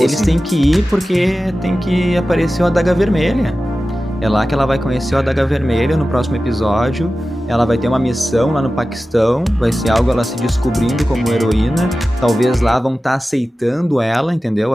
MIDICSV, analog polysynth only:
0, 0, Header, 1, 2, 480
1, 0, Start_track
1, 0, Tempo, 512821
1, 1179, Time_signature, 4, 2, 24, 8
1, 11942, End_track
2, 0, Start_track
2, 0, Title_t, "Analog polysynth"
2, 0, Program_c, 0, 90
2, 108, Note_on_c, 0, 55, 94
2, 111, Note_on_c, 0, 58, 86
2, 113, Note_on_c, 0, 62, 89
2, 115, Note_on_c, 0, 63, 85
2, 118, Note_on_c, 0, 65, 104
2, 564, Note_off_c, 0, 55, 0
2, 565, Note_off_c, 0, 58, 0
2, 566, Note_off_c, 0, 62, 0
2, 567, Note_off_c, 0, 63, 0
2, 569, Note_off_c, 0, 65, 0
2, 588, Note_on_c, 0, 55, 81
2, 590, Note_on_c, 0, 58, 72
2, 593, Note_on_c, 0, 62, 72
2, 595, Note_on_c, 0, 63, 72
2, 597, Note_on_c, 0, 65, 87
2, 682, Note_off_c, 0, 55, 0
2, 683, Note_off_c, 0, 58, 0
2, 684, Note_off_c, 0, 62, 0
2, 685, Note_off_c, 0, 63, 0
2, 686, Note_off_c, 0, 65, 0
2, 1407, Note_on_c, 0, 56, 89
2, 1411, Note_on_c, 0, 58, 82
2, 1416, Note_on_c, 0, 60, 79
2, 1421, Note_on_c, 0, 62, 81
2, 1425, Note_on_c, 0, 65, 99
2, 1994, Note_off_c, 0, 56, 0
2, 1997, Note_off_c, 0, 58, 0
2, 1999, Note_off_c, 0, 60, 0
2, 2001, Note_off_c, 0, 62, 0
2, 2004, Note_off_c, 0, 65, 0
2, 2020, Note_on_c, 0, 56, 91
2, 2023, Note_on_c, 0, 58, 82
2, 2029, Note_on_c, 0, 60, 80
2, 2034, Note_on_c, 0, 62, 82
2, 2037, Note_on_c, 0, 65, 94
2, 3307, Note_off_c, 0, 56, 0
2, 3309, Note_off_c, 0, 58, 0
2, 3312, Note_off_c, 0, 60, 0
2, 3314, Note_off_c, 0, 62, 0
2, 3316, Note_off_c, 0, 65, 0
2, 3328, Note_on_c, 0, 56, 87
2, 3331, Note_on_c, 0, 58, 81
2, 3337, Note_on_c, 0, 60, 78
2, 3341, Note_on_c, 0, 62, 84
2, 3346, Note_on_c, 0, 65, 96
2, 3915, Note_off_c, 0, 56, 0
2, 3917, Note_off_c, 0, 58, 0
2, 3920, Note_off_c, 0, 60, 0
2, 3922, Note_off_c, 0, 62, 0
2, 3924, Note_off_c, 0, 65, 0
2, 3942, Note_on_c, 0, 56, 86
2, 3948, Note_on_c, 0, 58, 82
2, 3952, Note_on_c, 0, 60, 83
2, 3956, Note_on_c, 0, 62, 80
2, 3961, Note_on_c, 0, 65, 96
2, 4761, Note_off_c, 0, 56, 0
2, 4764, Note_off_c, 0, 58, 0
2, 4766, Note_off_c, 0, 60, 0
2, 4768, Note_off_c, 0, 62, 0
2, 4771, Note_off_c, 0, 65, 0
2, 5248, Note_on_c, 0, 55, 90
2, 5252, Note_on_c, 0, 58, 82
2, 5257, Note_on_c, 0, 62, 84
2, 5262, Note_on_c, 0, 63, 80
2, 5266, Note_on_c, 0, 65, 101
2, 5835, Note_off_c, 0, 55, 0
2, 5837, Note_off_c, 0, 58, 0
2, 5840, Note_off_c, 0, 62, 0
2, 5842, Note_off_c, 0, 63, 0
2, 5844, Note_off_c, 0, 65, 0
2, 5860, Note_on_c, 0, 55, 86
2, 5865, Note_on_c, 0, 58, 83
2, 5869, Note_on_c, 0, 62, 81
2, 5874, Note_on_c, 0, 63, 81
2, 5880, Note_on_c, 0, 65, 98
2, 7147, Note_off_c, 0, 55, 0
2, 7150, Note_off_c, 0, 58, 0
2, 7152, Note_off_c, 0, 62, 0
2, 7155, Note_off_c, 0, 63, 0
2, 7157, Note_off_c, 0, 65, 0
2, 7168, Note_on_c, 0, 55, 89
2, 7172, Note_on_c, 0, 58, 81
2, 7178, Note_on_c, 0, 62, 81
2, 7182, Note_on_c, 0, 63, 83
2, 7186, Note_on_c, 0, 65, 98
2, 7755, Note_off_c, 0, 55, 0
2, 7757, Note_off_c, 0, 58, 0
2, 7760, Note_off_c, 0, 62, 0
2, 7762, Note_off_c, 0, 63, 0
2, 7764, Note_off_c, 0, 65, 0
2, 7787, Note_on_c, 0, 55, 90
2, 7789, Note_on_c, 0, 58, 85
2, 7792, Note_on_c, 0, 62, 83
2, 7794, Note_on_c, 0, 63, 81
2, 7797, Note_on_c, 0, 65, 99
2, 8243, Note_off_c, 0, 55, 0
2, 8244, Note_off_c, 0, 58, 0
2, 8246, Note_off_c, 0, 62, 0
2, 8247, Note_off_c, 0, 63, 0
2, 8248, Note_off_c, 0, 65, 0
2, 8267, Note_on_c, 0, 55, 76
2, 8270, Note_on_c, 0, 58, 71
2, 8272, Note_on_c, 0, 62, 68
2, 8275, Note_on_c, 0, 63, 72
2, 8277, Note_on_c, 0, 65, 83
2, 8361, Note_off_c, 0, 55, 0
2, 8363, Note_off_c, 0, 58, 0
2, 8364, Note_off_c, 0, 62, 0
2, 8365, Note_off_c, 0, 63, 0
2, 8366, Note_off_c, 0, 65, 0
2, 9090, Note_on_c, 0, 56, 96
2, 9095, Note_on_c, 0, 58, 89
2, 9099, Note_on_c, 0, 60, 86
2, 9104, Note_on_c, 0, 62, 84
2, 9110, Note_on_c, 0, 65, 105
2, 9676, Note_off_c, 0, 56, 0
2, 9679, Note_off_c, 0, 58, 0
2, 9681, Note_off_c, 0, 60, 0
2, 9683, Note_off_c, 0, 62, 0
2, 9686, Note_off_c, 0, 65, 0
2, 9704, Note_on_c, 0, 56, 96
2, 9708, Note_on_c, 0, 58, 86
2, 9712, Note_on_c, 0, 60, 88
2, 9717, Note_on_c, 0, 62, 85
2, 9721, Note_on_c, 0, 65, 104
2, 10989, Note_off_c, 0, 56, 0
2, 10992, Note_off_c, 0, 58, 0
2, 10994, Note_off_c, 0, 60, 0
2, 10996, Note_off_c, 0, 62, 0
2, 10998, Note_off_c, 0, 65, 0
2, 11008, Note_on_c, 0, 56, 92
2, 11013, Note_on_c, 0, 58, 91
2, 11019, Note_on_c, 0, 60, 87
2, 11023, Note_on_c, 0, 62, 91
2, 11028, Note_on_c, 0, 65, 107
2, 11595, Note_off_c, 0, 56, 0
2, 11598, Note_off_c, 0, 58, 0
2, 11600, Note_off_c, 0, 60, 0
2, 11603, Note_off_c, 0, 62, 0
2, 11605, Note_off_c, 0, 65, 0
2, 11624, Note_on_c, 0, 56, 98
2, 11629, Note_on_c, 0, 58, 88
2, 11634, Note_on_c, 0, 60, 91
2, 11638, Note_on_c, 0, 62, 89
2, 11643, Note_on_c, 0, 65, 105
2, 11942, Note_off_c, 0, 56, 0
2, 11942, Note_off_c, 0, 58, 0
2, 11942, Note_off_c, 0, 60, 0
2, 11942, Note_off_c, 0, 62, 0
2, 11942, Note_off_c, 0, 65, 0
2, 11942, End_track
0, 0, End_of_file